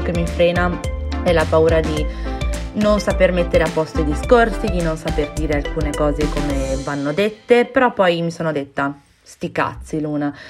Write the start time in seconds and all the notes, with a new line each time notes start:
Already playing: D3 A4
0.00 C4
0.14 D2 A3 C4 D4 F4 D5, kick
0.27 F4, snare, closed hi-hat
0.55 E2 D4 F4 A4 D5, kick
0.70 A3 C4 D4 F4
0.84 D2 C4 C5, kick, closed hi-hat
1.11 A3 C4 D4 F4
1.28 F2 C5, kick, cross-stick
1.41 C4, cross-stick, snare, closed hi-hat
1.68 D2 D4 F4, kick
1.83 A3 C4 D4 F4, snare
1.97 A1 A2 C5, kick, closed hi-hat
2.24 A3 C4 G4
2.41 A1 D5, kick
2.54 A4, snare, closed hi-hat
2.81 B1 A3 C4 E4 G4 E5, kick, cross-stick, snare
2.98 C5
3.10 A1 A4 D5, kick, closed hi-hat
3.38 C4 E4 G4
3.53 G1 A3 C4 G4 E5, kick
3.67 A4, cross-stick, snare, closed hi-hat
3.94 B1 C4 G4
4.10 A3 C4 G4
4.23 E1 E3 D5, kick, closed hi-hat
4.51 D4 E4 G4
4.67 E1 E5, kick
4.80 B4, snare, closed hi-hat
5.08 F1 D4 E4 G4 G5, kick, cross-stick, snare
5.24 D5
5.37 E1 B4, kick, closed hi-hat
5.53 kick
5.64 E4 G4 B4
5.80 G1 D4 E4 G4, kick
5.93 B4, closed hi-hat
6.21 E1 D4 E4 G4, snare
6.37 D4 E4 G4, snare
6.49 A1 A2 E3 G3 C4 E4 G4 A4 C5, kick, crash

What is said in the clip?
che mi frena è la paura di non saper mettere a posto i discorsi, di non saper dire alcune cose come vanno dette, però poi mi sono detta sti cazzi Luna,